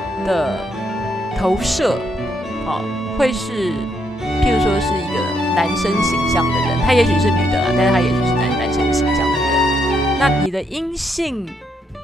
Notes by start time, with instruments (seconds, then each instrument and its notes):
Already playing: harpsichord G2 D4 E4 G4, viola section G3, violin section E4 D5, violin A5
0.16 cello section G2, harpsichord G2, viola section G3, violin section E4 D5
0.45 cello section G2, harpsichord G2, viola section G3, violin section E4 D5, violin G5
0.71 cello section A2, viola section G3, harpsichord C#4 E4 G4, violin section E4 C#5, violin A5
0.76 harpsichord A2
1.02 cello section A2, harpsichord A2, viola section G3, violin section E4 C#5
1.31 harpsichord A2, cello section A2, viola section G3, violin section E4 C#5, violin F#5
1.57 cello section B2, viola section F#3, harpsichord B3 D4 F#4, violin section D4, violin E5
1.61 harpsichord B2, violin section D5
1.88 cello section B2, harpsichord B2, viola section F#3, violin section D4 D5
2.18 cello section B2, harpsichord B2, viola section F#3, violin section D4 D5, violin D5
2.44 cello section A2, viola section A3, harpsichord E4 A4, violin section E4, violin C#5
2.48 harpsichord A2, violin section A4
2.76 cello section A2, harpsichord A2, viola section A3, violin section E4 A4
3.06 cello section A2, harpsichord A2, viola section A3, violin section E4 A4
3.35 cello section A2, harpsichord A2, viola section A3, violin section E4 A4
3.63 cello section A2, harpsichord A2, viola section A3, violin section E4 A4
3.93 cello section A2, harpsichord A2, viola section A3, violin section E4 A4
4.18 double bass section D2, cello section D3, harpsichord D4 F#4 A4, violin F#5, violin section F#5
4.23 harpsichord D3, viola section F#4, violin section F#5
4.30 violin section G5
4.38 violin section F#5
4.47 violin section G5
4.54 violin section F#5
4.80 violin section A5, violin A5
5.07 double bass section F#2, cello section F#3, harpsichord F#3, viola section D4, violin section B5, violin B5
5.37 violin section A5, violin A5
5.65 violin section D6, violin D6
5.90 double bass section E1, harpsichord C#4 G4 A4
5.94 cello section E2, harpsichord E2, viola section E4, violin section C#6, violin C#6
6.52 violin B5, violin section B5
6.66 violin G5, violin section G5
6.76 double bass section F#1, cello section F#2, harpsichord D4 F#4 D5, viola section D4, violin A5, violin section A5
6.81 harpsichord F#2, violin section A5
7.37 violin section F#5, violin F#5
7.62 double bass section B1, harpsichord D4 F#4 D5, viola section F#4
7.66 harpsichord B2, cello section B2, violin section D5, violin D5
8.22 violin section F#5, violin F#5
8.36 violin A5, violin section A5
8.49 double bass section D2, harpsichord D3, cello section D3, violin G5, violin section G5
8.79 violin F#5, violin section F#5
9.07 violin section B5, violin B5
9.32 double bass section C#2, harpsichord E4 F#4 C#5, viola section F#4, violin section A#5, violin A#5
9.36 cello section C#3, harpsichord C#3
9.91 violin section G5, violin G5
10.16 double bass section D2, harpsichord D4 F#4 B4, violin section F#5
10.21 harpsichord D3, cello section D3, viola section D4, violin section F#5, violin F#5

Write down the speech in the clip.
的投射，好、哦，会是譬如说是一个男生形象的人，他也许是女的啦，但是他也许是男男生形象的人。那你的阴性